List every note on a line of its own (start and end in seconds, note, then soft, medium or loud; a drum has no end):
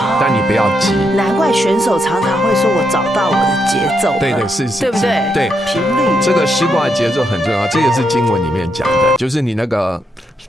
0.00 1.65 C3 medium
0.00 0.27 G3 soft
0.00 0.83 G4 medium
0.00 0.57 A#4 medium
0.00 2.21 C5 medium
0.00 2.42 D5 soft
0.00 1.44 G5 medium
0.05 0.89 C5 medium
0.28 0.81 G3 soft
0.57 1.66 C4 soft
0.57 3.40 A#4 medium
0.82 2.50 G3 medium
0.82 0.91 G4 soft
0.88 1.40 G4 medium
0.92 0.99 G4 soft
0.99 1.07 G4 soft
1.07 1.12 G4 soft
1.13 1.20 G4 soft
1.20 1.27 G4 soft
1.27 1.34 G4 soft
1.35 1.43 G4 soft
1.35 1.90 A#4 medium
1.42 1.48 G4 soft
1.42 2.25 A#4 medium
1.48 4.62 G4 soft
1.94 2.20 A#4 medium
2.21 3.87 C3 soft
2.21 2.78 C5 medium
2.21 3.06 C5 medium
2.21 3.07 C5 medium
2.21 high woodblock soft
2.52 3.29 G3 soft
2.78 3.88 C4 soft
2.78 5.42 C5 medium
2.78 low woodblock soft
3.03 5.49 D5 medium
3.03 3.16 D5 medium
3.03 3.35 D5 medium
3.17 3.19 G4 soft
3.17 3.22 A#4 soft
3.22 3.24 C5 soft
3.22 3.29 D5 medium
3.22 5.11 A#5 medium
3.30 4.92 G3 soft
3.30 3.34 F5 medium
3.30 3.71 G5 medium
3.30 3.86 G5 medium
3.30 3.91 G5 medium
3.30 high woodblock medium
3.71 4.93 G5 medium
3.87 4.25 F5 medium
3.87 5.36 F5 medium
3.87 4.29 F5 medium
3.87 low woodblock soft
4.41 high woodblock medium
4.93 6.05 G3 medium
4.93 7.00 G5 medium
4.93 5.47 G5 medium
4.93 low woodblock soft
5.36 7.58 F5 medium
5.50 5.79 D5 medium
5.50 5.70 D5 medium
5.50 6.62 D5 medium
5.50 high woodblock medium
5.72 7.45 C3 medium
5.72 5.78 D5 soft
5.77 6.62 C5 medium
5.77 6.61 C5 medium
5.77 6.33 C5 medium
6.06 7.19 G3 soft
6.06 low woodblock soft
6.33 7.48 C4 soft
6.33 8.85 C5 medium
6.60 7.47 D5 medium
6.60 7.74 D5 medium
6.60 7.18 D5 medium
6.60 high woodblock medium
7.19 8.80 D5 medium
7.19 low woodblock soft
7.45 7.75 F5 medium
7.73 8.84 A#2 soft
7.73 8.01 A#5 medium
7.73 7.95 A#5 medium
7.73 9.16 A#5 medium
7.73 high woodblock medium
7.94 8.02 C5 soft
8.00 8.56 A#4 medium
8.00 8.57 A#4 medium
8.00 8.42 A#4 medium
8.31 low woodblock soft
8.43 9.16 A#4 medium
8.80 9.16 C5 medium
8.80 9.16 D5 medium
8.84 9.16 C3 medium
8.84 9.16 C5 medium
8.84 high woodblock medium